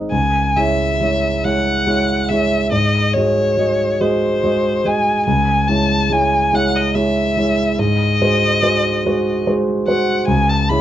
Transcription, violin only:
0.11 0.58 G#5 medium
0.57 1.46 E5 medium
1.44 2.30 F#5 medium
2.28 2.71 E5 medium
2.72 3.15 D#5 medium
3.14 4.02 C#5 medium
4.00 4.87 C5 medium
4.86 5.25 G#5 medium
5.26 5.69 G#5 medium
5.68 6.14 A5 medium
6.12 6.56 G#5 medium
6.55 6.77 F#5 medium
6.76 6.96 D#5 medium
6.95 7.80 E5 medium
7.79 9.47 D#5 medium
9.88 10.26 F#5 medium
10.28 10.50 G#5 medium
10.49 10.71 A5 medium
10.69 10.80 B5 medium

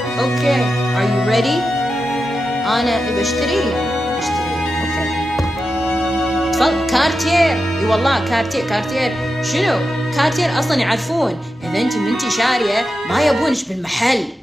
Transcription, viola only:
0.07 1.43 B3 soft
1.41 2.80 A#3 soft
2.81 3.49 B3 soft
3.52 4.21 C#4 soft
4.20 5.59 D#4 soft
5.59 7.01 E4 soft
7.05 8.59 E4 soft
8.58 11.43 D#4 soft
11.65 12.14 D#4 soft
12.13 12.62 F#4 soft
12.60 13.11 G#4 soft
13.09 13.55 A#4 soft

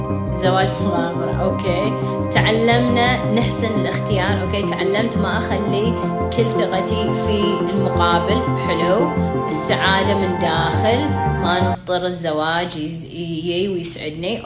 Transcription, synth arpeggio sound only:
0.10 0.26 G2 medium
0.27 0.40 C2 medium
0.45 0.57 C3 medium
0.62 0.75 C2 medium
0.80 0.92 G2 medium
0.97 1.05 C3 medium
1.15 1.27 C3 medium
1.32 1.44 C2 medium
1.49 1.66 G2 medium
1.67 1.79 C2 medium
1.84 1.97 C3 medium
2.02 2.09 C3 loud
2.19 2.32 G2 medium
2.37 2.44 C2 loud
2.54 2.70 C2 medium
2.72 2.84 C2 medium
2.89 3.06 G2 loud
3.06 3.19 C2 medium
3.24 3.36 C3 medium
3.41 3.54 C2 medium
3.59 3.71 G2 medium
3.76 3.84 C3 medium
3.94 4.06 C3 medium
4.11 4.23 C2 medium
4.28 4.45 G2 loud
4.46 4.58 F2 medium
4.63 4.76 F3 loud
4.81 4.88 F3 loud
4.98 5.11 C3 medium
5.16 5.23 F2 loud
5.33 5.49 F2 medium
5.51 5.63 F2 medium
5.68 5.85 C3 medium
5.85 5.98 F2 medium
6.03 6.15 F3 loud
6.20 6.33 F2 medium
6.38 6.50 C3 medium
6.55 6.63 F3 medium
6.73 6.85 F3 medium
6.90 7.03 F2 medium
7.08 7.24 C3 medium
7.25 7.37 F2 medium
7.42 7.55 F3 medium
7.60 7.67 F3 loud
7.78 7.90 C3 medium
7.95 8.02 F2 loud
8.12 8.29 F2 medium
8.30 8.42 F2 medium
8.47 8.64 C3 medium
8.64 8.77 F2 medium
8.82 8.94 F3 loud
8.99 9.16 F3 loud
9.17 9.29 F2 loud
9.34 9.47 C3 medium
9.52 9.64 D#3 medium
9.69 9.82 C3 medium
9.87 10.03 F2 medium
10.04 10.16 G2 medium
10.21 10.34 G2 medium
10.39 10.51 G2 medium
10.56 10.69 D2 medium
10.74 10.81 G2 loud
10.91 11.07 G2 medium
11.09 11.21 G2 medium
11.26 11.43 D2 medium
11.44 11.56 G2 medium
11.61 11.73 G2 loud

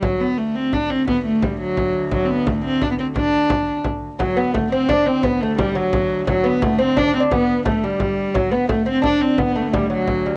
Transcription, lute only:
4.19 4.37 F#3 medium
4.37 4.53 B3 medium
4.54 4.72 A3 medium
4.72 4.90 C4 medium
4.89 5.07 D4 medium
5.06 5.24 C4 medium
5.24 5.42 B3 medium
5.43 5.60 A3 medium
5.59 5.75 G3 medium
5.75 6.26 F#3 medium
6.27 6.45 F#3 medium
6.44 6.78 B3 medium
6.79 6.95 C4 medium
6.97 7.06 D4 medium
7.08 7.19 D4 medium
7.20 7.31 D4 medium
7.32 7.65 B3 medium
7.65 7.83 A3 medium
7.84 8.34 G3 medium
8.34 8.52 F#3 medium
8.51 8.68 B3 medium
8.69 8.85 A3 medium
8.86 9.04 C4 medium
9.02 9.38 D4 medium
9.38 9.55 B3 medium
9.55 9.73 A3 medium
9.73 9.89 G3 medium
9.90 10.26 F#3 medium
10.26 10.36 G3 medium

